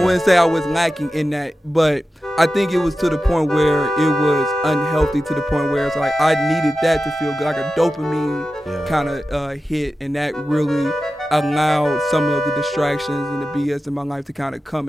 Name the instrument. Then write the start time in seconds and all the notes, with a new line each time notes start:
bandoneon
Already playing: C#5 E5
0.14 A4 C#5
0.82 D5
0.92 C#5
1.01 B4
1.11 C#5
2.22 G4 B4
2.73 G4 C#5
2.98 B4 D5
3.23 G4 C#5
3.48 G4 B4
5.00 A4 C#5
5.25 B4 D5
5.50 B4 D5
5.76 C#5 E5
6.01 E5 G5
6.76 E5 G5
7.52 C#5 E5
7.77 A4 D5
8.02 F#4 A4
8.26 F#4 B4
8.52 A4 C#5
8.65 A#4 D5
10.32 F#4 B4
10.50 B4 D5
10.67 A#4 C#5
10.84 B4 D5
11.01 C#5 E5
11.19 D5 F#5
11.34 D5 G5
11.51 D5 F#5
11.68 C#5 E5
11.84 B4 D5
12.72 G4 B4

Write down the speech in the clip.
wouldn't say I was lacking in that, but I think it was to the point where it was unhealthy. To the point where it's like I needed that to feel good, like a dopamine Yeah. kind of uh, hit, and that really allowed some of the distractions and the BS in my life to kind of come